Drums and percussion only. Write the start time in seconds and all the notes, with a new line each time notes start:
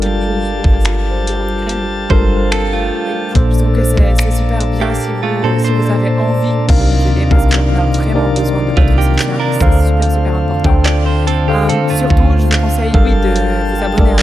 0.02 closed hi-hat
0.64 kick
0.85 finger snap, closed hi-hat
1.27 closed hi-hat
1.69 closed hi-hat
2.10 kick
2.52 finger snap, closed hi-hat
3.35 kick, closed hi-hat
3.97 kick
4.18 finger snap, closed hi-hat
4.60 closed hi-hat
6.69 kick, closed hi-hat, crash
7.31 kick
7.52 clap, closed hi-hat
7.94 closed hi-hat
8.36 closed hi-hat
8.77 kick
9.19 clap, closed hi-hat
9.61 kick
10.02 closed hi-hat
10.64 kick
10.85 clap, closed hi-hat
11.28 closed hi-hat
11.69 closed hi-hat
12.10 kick
12.52 clap, closed hi-hat
12.94 kick
13.36 closed hi-hat
13.98 kick